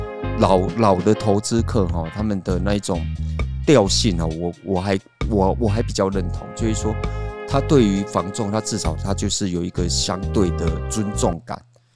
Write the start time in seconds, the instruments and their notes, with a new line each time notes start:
Already playing: horn section F3 G#3 C4 G#4
0.23 fingered electric bass G1, clean electric guitar C4 F4 G#4 C5
0.47 muted clean electric guitar stroke
0.68 snare
0.99 snare
1.14 clean electric guitar C4 F4 G#4 C5
1.58 fingered electric bass F1, mid tom
1.89 floor tom
2.04 clean electric guitar C4 F4 G#4 C5
2.19 floor tom
2.49 fingered electric bass C2, horn section G3 A#3 D#4 A#4, closed hi-hat
2.72 closed hi-hat
2.94 fingered electric bass D#2, clean electric guitar C4 D#4 G4 C5, closed hi-hat
3.15 fingered electric bass D#2, closed hi-hat
3.39 fingered electric bass C2, kick, cross-stick, closed hi-hat
3.64 closed hi-hat
3.86 fingered electric bass A#1, clean electric guitar C4 D#4 G4 C5, closed hi-hat
4.07 muted clean electric guitar stroke, closed hi-hat
4.31 closed hi-hat
4.53 closed hi-hat
4.76 clean electric guitar C4 D#4 G4 C5, closed hi-hat
4.99 muted clean electric guitar stroke, closed hi-hat
5.21 fingered electric bass C2, kick, cross-stick, closed hi-hat
5.44 closed hi-hat
5.67 fingered electric bass G1, clean electric guitar C4 D#4 G4 C5, closed hi-hat
5.91 muted clean electric guitar stroke, closed hi-hat
6.12 fingered electric bass F1, horn section F3 G#3 C4 G#4, closed hi-hat
6.36 closed hi-hat
6.58 fingered electric bass G1, closed hi-hat
6.80 fingered electric bass F1, closed hi-hat
7.03 fingered electric bass G#1, kick, cross-stick, closed hi-hat
7.29 closed hi-hat
7.51 fingered electric bass G1, closed hi-hat
7.72 closed hi-hat
7.96 closed hi-hat
8.18 cross-stick, closed hi-hat
8.40 closed hi-hat
8.63 closed hi-hat
8.85 fingered electric bass F1, kick, cross-stick, closed hi-hat
9.08 closed hi-hat
9.32 closed hi-hat
9.55 closed hi-hat
9.75 fingered electric bass C2, horn section D#3 G3 C4 G4, closed hi-hat
10.00 closed hi-hat
10.23 fingered electric bass D#2, closed hi-hat
10.44 fingered electric bass D#2, closed hi-hat
10.67 fingered electric bass C2, kick, cross-stick, closed hi-hat
10.92 closed hi-hat
11.14 fingered electric bass A#1, closed hi-hat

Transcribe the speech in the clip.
老老的投资客哈，他们的那一种调性啊，我我还我我还比较认同，就是说他对于房仲，他至少他就是有一个相对的尊重感，